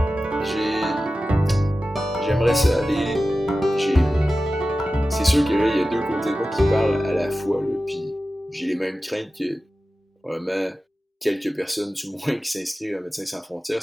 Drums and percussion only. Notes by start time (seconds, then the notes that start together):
0.31 calabash click
0.83 calabash click
0.99 calabash click
1.30 calabash thump
1.97 calabash click
2.15 calabash click
2.63 calabash thump
2.97 calabash click
3.49 calabash click
3.63 calabash click
3.96 calabash thump, calabash click
4.28 calabash click
4.62 calabash click
4.80 calabash click
4.95 calabash click
5.13 calabash click
5.28 calabash thump
5.47 calabash click
6.59 calabash thump